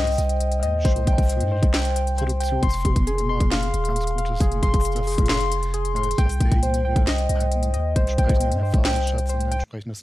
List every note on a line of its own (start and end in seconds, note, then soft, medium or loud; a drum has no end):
0.00 0.17 C2 loud
0.00 0.84 C5 medium
0.00 0.61 D#5 loud
0.00 1.06 G5 medium
0.07 closed hi-hat medium
0.18 0.64 C2 loud
0.18 closed hi-hat medium
0.29 closed hi-hat medium
0.40 closed hi-hat medium
0.52 closed hi-hat medium
0.63 0.84 D#2 loud
0.63 1.96 D#5 medium
0.63 closed hi-hat medium
0.85 1.06 C2 loud
0.85 1.50 C5 loud
0.85 kick loud
0.85 closed hi-hat medium
0.96 closed hi-hat medium
1.07 1.18 C2 loud
1.07 1.73 G5 loud
1.07 kick medium
1.07 closed hi-hat medium
1.18 1.42 C2 loud
1.18 kick loud
1.18 closed hi-hat medium
1.29 closed hi-hat medium
1.40 1.62 G2 loud
1.40 closed hi-hat medium
1.52 2.17 C5 medium
1.63 2.59 C2 loud
1.63 kick loud
1.63 closed hi-hat medium
1.74 2.39 G5 loud
1.74 snare loud
1.74 clap medium
1.74 closed hi-hat medium
1.85 closed hi-hat medium
1.96 closed hi-hat medium
2.07 closed hi-hat medium
2.18 2.63 C5 medium
2.18 closed hi-hat medium
2.29 closed hi-hat medium
2.40 2.63 G5 loud
2.40 closed hi-hat medium
2.63 2.84 F1 loud
2.63 3.28 C6 loud
2.63 kick loud
2.63 closed hi-hat medium
2.74 closed hi-hat medium
2.85 2.96 F1 loud
2.85 kick medium
2.85 closed hi-hat medium
2.96 3.39 F1 loud
2.96 kick loud
2.96 closed hi-hat medium
3.07 4.39 G#4 medium
3.07 closed hi-hat medium
3.18 closed hi-hat medium
3.29 4.61 C6 loud
3.40 3.72 F1 loud
3.40 kick loud
3.40 closed hi-hat medium
3.52 4.17 F5 loud
3.52 snare loud
3.52 clap medium
3.52 closed hi-hat medium
3.63 closed hi-hat medium
3.74 4.38 D#1 loud
3.74 closed hi-hat medium
3.85 closed hi-hat medium
3.96 closed hi-hat medium
4.07 closed hi-hat medium
4.18 5.52 F5 medium
4.18 closed hi-hat medium
4.40 4.62 F1 loud
4.40 5.06 G#4 loud
4.40 kick loud
4.40 closed hi-hat medium
4.52 closed hi-hat medium
4.63 4.73 F1 loud
4.63 5.28 C6 loud
4.63 kick medium
4.63 closed hi-hat medium
4.74 5.16 F1 loud
4.74 kick loud
4.74 closed hi-hat medium
4.85 closed hi-hat medium
4.96 closed hi-hat medium
5.07 5.73 G#4 medium
5.07 open hi-hat medium
5.18 6.14 F1 loud
5.18 kick loud
5.18 closed hi-hat medium
5.26 5.95 C6 loud
5.26 snare loud
5.26 clap medium
5.26 closed hi-hat medium
5.33 closed hi-hat soft
5.40 closed hi-hat medium
5.52 closed hi-hat medium
5.63 closed hi-hat medium
5.74 6.18 G#4 loud
5.74 closed hi-hat medium
5.85 closed hi-hat medium
5.96 6.18 C6 medium
5.96 closed hi-hat soft
6.03 closed hi-hat medium
6.11 closed hi-hat medium
6.18 6.40 C2 loud
6.18 6.84 G5 loud
6.18 kick loud
6.18 closed hi-hat medium
6.29 closed hi-hat medium
6.40 6.51 C2 loud
6.40 kick medium
6.40 closed hi-hat medium
6.52 6.94 C2 loud
6.52 kick loud
6.52 closed hi-hat medium
6.63 7.95 C5 medium
6.63 closed hi-hat medium
6.74 closed hi-hat medium
6.85 8.17 G5 medium
6.96 7.28 C2 loud
6.96 kick loud
6.96 closed hi-hat medium
7.07 7.73 D#5 loud
7.07 snare loud
7.07 clap medium
7.07 closed hi-hat medium
7.18 closed hi-hat medium
7.29 7.75 C2 loud
7.29 closed hi-hat medium
7.40 closed hi-hat medium
7.52 closed hi-hat medium
7.63 closed hi-hat medium
7.74 7.95 D#2 loud
7.74 9.07 D#5 medium
7.74 closed hi-hat medium
7.96 8.17 C2 loud
7.96 8.62 C5 loud
7.96 kick loud
7.96 closed hi-hat medium
8.07 closed hi-hat medium
8.18 8.29 C2 loud
8.18 8.84 G5 medium
8.18 kick medium
8.18 closed hi-hat medium
8.29 8.53 C2 loud
8.29 kick loud
8.29 closed hi-hat medium
8.40 closed hi-hat medium
8.52 8.73 G2 loud
8.52 closed hi-hat medium
8.63 9.28 C5 medium
8.74 9.64 C2 loud
8.74 kick loud
8.74 closed hi-hat medium
8.85 9.50 G5 loud
8.85 snare loud
8.85 clap medium
8.85 closed hi-hat medium
8.96 closed hi-hat medium
9.07 closed hi-hat medium
9.18 closed hi-hat medium
9.29 9.64 C5 medium
9.29 closed hi-hat medium
9.40 closed hi-hat medium
9.51 9.64 G5 loud
9.51 closed hi-hat medium